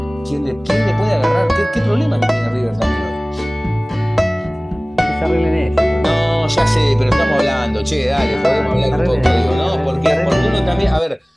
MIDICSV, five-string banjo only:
0, 0, Header, 1, 2, 480
1, 0, Start_track
1, 0, Key_signature, 2, "major"
1, 0, Tempo, 534759
1, 613, Time_signature, 4, 2, 24, 8
1, 9875, End_track
2, 0, Start_track
2, 0, Title_t, "Five-string banjo"
2, 0, Program_c, 0, 105
2, 0, Note_on_c, 0, 79, 68
2, 93, Note_off_c, 0, 79, 0
2, 625, Note_on_c, 0, 74, 86
2, 1109, Note_on_c, 0, 71, 78
2, 1115, Note_off_c, 0, 74, 0
2, 1327, Note_off_c, 0, 71, 0
2, 1344, Note_on_c, 0, 73, 79
2, 1963, Note_off_c, 0, 73, 0
2, 1994, Note_on_c, 0, 78, 65
2, 2051, Note_off_c, 0, 78, 0
2, 2055, Note_on_c, 0, 76, 91
2, 2528, Note_on_c, 0, 74, 80
2, 2553, Note_off_c, 0, 76, 0
2, 3752, Note_on_c, 0, 76, 86
2, 3943, Note_off_c, 0, 74, 0
2, 4467, Note_off_c, 0, 76, 0
2, 4470, Note_on_c, 0, 78, 104
2, 5153, Note_off_c, 0, 78, 0
2, 5181, Note_on_c, 0, 76, 82
2, 5407, Note_off_c, 0, 76, 0
2, 5425, Note_on_c, 0, 74, 84
2, 5905, Note_on_c, 0, 71, 84
2, 5920, Note_off_c, 0, 74, 0
2, 6384, Note_off_c, 0, 71, 0
2, 6388, Note_on_c, 0, 73, 92
2, 6633, Note_off_c, 0, 73, 0
2, 6635, Note_on_c, 0, 74, 87
2, 7551, Note_off_c, 0, 74, 0
2, 7583, Note_on_c, 0, 76, 78
2, 8027, Note_off_c, 0, 76, 0
2, 8312, Note_on_c, 0, 78, 100
2, 9023, Note_off_c, 0, 78, 0
2, 9027, Note_on_c, 0, 76, 91
2, 9259, Note_on_c, 0, 74, 90
2, 9266, Note_off_c, 0, 76, 0
2, 9875, Note_off_c, 0, 74, 0
2, 9875, End_track
0, 0, End_of_file